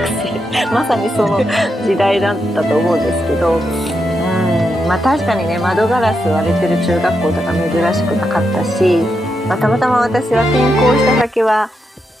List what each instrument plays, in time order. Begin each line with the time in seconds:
Already playing: recorder D5
0.04 harpsichord C4 E4 A4, violin section E4
0.09 cello section A2, harpsichord A2, viola section C4, recorder E5, violin section E5
0.20 violin section F5, recorder F5 F#5
0.29 cello section A2, harpsichord A2, viola section C4, violin section E4
0.41 recorder G5, violin section G5
0.51 cello section A2, harpsichord A2, viola section C4, violin section E4 A5, recorder A5
0.72 cello section A2, harpsichord A2, viola section C4, violin section E4 G5, recorder G5
0.92 harpsichord A2, cello section A2, viola section C4, violin section E4 F5, recorder F5
1.14 cello section A2, harpsichord A2, viola section C4, violin section E4 E5, recorder E5
1.32 cello section G#2, harpsichord B3 E4 B4, viola section B3, violin section E4
1.37 harpsichord G#2
1.46 violin section D5, recorder D5
1.56 cello section G#2, harpsichord G#2, viola section B3, violin section E4
1.67 recorder C5, violin section C5
1.77 cello section G#2, harpsichord G#2, viola section B3, violin section E4 B4, recorder B4
1.98 harpsichord G#2, cello section G#2, viola section B3, violin section E4
2.19 cello section G#2, harpsichord G#2, viola section B3, violin section E4
2.41 harpsichord G#2, cello section G#2, viola section B3, violin section E4
2.57 harpsichord C4 E4 A4
2.61 harpsichord A2, cello section A2, viola section C4, violin section E4 E5, recorder E5
2.71 recorder D5, violin section D5
2.92 recorder E5, violin section E5
3.02 cello section E2, harpsichord E2, recorder D5, violin section D5
3.23 recorder C5, violin section C5
3.41 harpsichord D4 F4 A4
3.45 cello section D2, harpsichord D2, viola section D4, violin section F4 B4, recorder B4
3.67 violin section A4, recorder A#4
3.71 recorder A4
3.85 harpsichord C4 E4 A4
3.89 harpsichord E2, cello section E2, viola section C4, violin section A4 E5, recorder E5
4.32 harpsichord A2, cello section A2
4.71 harpsichord B3 E4 G#4
4.75 cello section E2, harpsichord E2, viola section B3, violin section G#4
5.14 cello section G2, harpsichord A#3 E4 G4, recorder D5
5.18 harpsichord G2, viola section G3, violin section G4 D5
5.29 recorder E5, violin section E5
5.39 cello section G2, harpsichord G2, viola section A#3, violin section E4
5.51 violin section F5, recorder F5
5.61 cello section G2, harpsichord G2, viola section G3, violin section G4 G5, recorder G5
5.72 recorder A5, violin section A5
5.83 cello section G2, harpsichord G2, viola section A#3, violin section E4
5.94 recorder A#5, violin section A#5
6.03 cello section G2, harpsichord G2, viola section G3, violin section G4 G5, recorder G5
6.13 recorder F5, violin section F5
6.24 cello section G2, harpsichord G2, viola section A#3, violin section E4
6.35 recorder E5, violin section E5
6.42 cello section F2, harpsichord A3 F4 A4
6.46 harpsichord F2, viola section F3, violin section A4 D5, recorder D5
6.66 cello section F2, harpsichord F2, viola section A3, violin section F4
6.87 cello section F2, harpsichord F2, viola section F3, violin section A4 F5, recorder F5
6.99 violin section E5, recorder F5
7.04 recorder E5
7.08 cello section F2, harpsichord F2, viola section A3, violin section F4
7.20 violin section D5, recorder D5
7.30 cello section F2, harpsichord F2, viola section F3, violin section A4 D5, recorder D5
7.51 cello section F2, harpsichord F2, viola section A3, violin section F4
7.69 cello section G2, harpsichord A#3 D#4 G4, violin section F5
7.73 harpsichord G2, viola section G3, violin section G4, recorder F5
7.83 violin section D#5, recorder D#5
7.93 cello section G2, harpsichord G2, viola section A#3, violin section A#4
8.04 violin section D5, recorder D5
8.14 cello section G2, harpsichord G2, viola section G3, violin section G4 C5, recorder C#5
8.19 recorder C5
8.36 harpsichord G2, cello section G2, viola section A#3, violin section A#4
8.52 harpsichord B3 D4 F4, violin section F4
8.57 harpsichord G#2, cello section G#2, viola section B3, recorder B4, violin section B4
8.68 violin section C#5, recorder C#5
8.79 cello section G#2, harpsichord G#2, viola section D4, violin section G#4
8.89 recorder B4, violin section B4
8.98 cello section A2, harpsichord C#4 E4, violin section E4 A4, recorder A4
9.02 harpsichord A2, viola section A3
9.23 cello section A2, harpsichord A2, viola section C#4, violin section A4
9.45 cello section A2, harpsichord A2, viola section A3, violin section E4
9.67 cello section A2, harpsichord A2, viola section C#4, violin section A4
9.89 cello section A2, harpsichord A2, viola section A3, violin section E4
10.11 cello section A2, harpsichord A2, viola section C#4, violin section A4
10.32 double bass section D2, harpsichord D3, cello section D3, viola section A3, violin section F4 F5, recorder F#4
10.38 recorder F4
10.53 violin section G4 G5, recorder G4, harpsichord D5
10.75 viola section A3, violin section A4 A5, harpsichord A4, recorder A4
10.85 violin section A#4 A#5, recorder A#4
10.95 violin section C5 C6, recorder C5, harpsichord D5
11.16 harpsichord F4, violin section A#4 A#5, recorder A#4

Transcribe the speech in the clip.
生、まさにその時代だったと思うんですけど、うん、まあ確かにね、窓ガラス割れてる中学校とか珍しくなかったし、まあたまたま私は転校した先は、